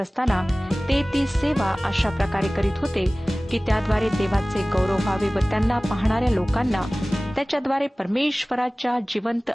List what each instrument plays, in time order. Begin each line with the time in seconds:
0.27 fingered electric bass F#1, clean electric guitar F#3, trumpet E4, kick, closed hi-hat
0.49 clean electric guitar E4, trumpet F#4, kick, closed hi-hat
0.70 fingered electric bass F#1, trumpet A#4, clean electric guitar B4, snare, closed hi-hat
0.91 fingered electric bass F#1, trumpet B4, clean electric guitar C#5, kick, closed hi-hat
1.13 fingered electric bass F#1, clean electric guitar B4, closed hi-hat
1.32 fingered electric bass F#1, clean electric guitar E4, trumpet B4, kick, closed hi-hat
1.54 fingered electric bass F#1, clean electric guitar B4, trumpet C#5, snare, closed hi-hat
1.75 fingered electric bass F#1, trumpet A#4, clean electric guitar B4, closed hi-hat
1.88 clean electric guitar C#5
1.98 fingered electric bass E1, clean electric guitar E3, kick, closed hi-hat
2.20 clean electric guitar E4, trumpet G#4, kick, closed hi-hat
2.41 fingered electric bass E1, clean electric guitar B4, snare, closed hi-hat
2.63 fingered electric bass E1, clean electric guitar G#4, kick, closed hi-hat
2.85 fingered electric bass E1, clean electric guitar B4, closed hi-hat
3.06 fingered electric bass E1, clean electric guitar E4, kick, closed hi-hat
3.27 fingered electric bass E1, clean electric guitar B4, snare, closed hi-hat
3.49 fingered electric bass F#1, clean electric guitar G#4, closed hi-hat
3.70 fingered electric bass G#1, clean electric guitar G#2, trumpet D#4, kick, closed hi-hat
3.91 clean electric guitar B3, trumpet F#4, kick, closed hi-hat
4.12 fingered electric bass G#1, clean electric guitar D#4, snare, closed hi-hat
4.34 fingered electric bass G#1, clean electric guitar G#4, trumpet G#4, kick, closed hi-hat
4.56 fingered electric bass G#1, clean electric guitar D#4, closed hi-hat
4.77 fingered electric bass G#1, clean electric guitar B3, kick, closed hi-hat
4.98 fingered electric bass G#1, clean electric guitar D#4, snare, closed hi-hat
5.20 fingered electric bass F#1, clean electric guitar G#4, closed hi-hat
5.41 fingered electric bass G#1, clean electric guitar G#2, kick, closed hi-hat
5.62 clean electric guitar B3, kick, closed hi-hat
5.83 fingered electric bass G#1, clean electric guitar D#4, snare, closed hi-hat
6.05 fingered electric bass G#1, clean electric guitar G#4, kick, closed hi-hat
6.27 fingered electric bass G#1, clean electric guitar D#4, kick, closed hi-hat
6.48 fingered electric bass G#1, clean electric guitar B3, kick, closed hi-hat
6.70 fingered electric bass G#1, clean electric guitar D#4, snare
6.81 snare
6.91 fingered electric bass F#1, clean electric guitar G#4, snare
7.02 snare
7.11 fingered electric bass G#1, clean electric guitar G#2 F#3 G#3 B3 D#4 G#4, trumpet D#4, snare, crash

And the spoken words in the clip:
असताना ते ती सेवा अशा प्रकारे करीत होते की त्याद्वारे देवाचे गौरव व्हावे व त्यांना पाहणाऱ्या लोकांना त्याच्याद्वारे परमेश्वराच्या जिवंत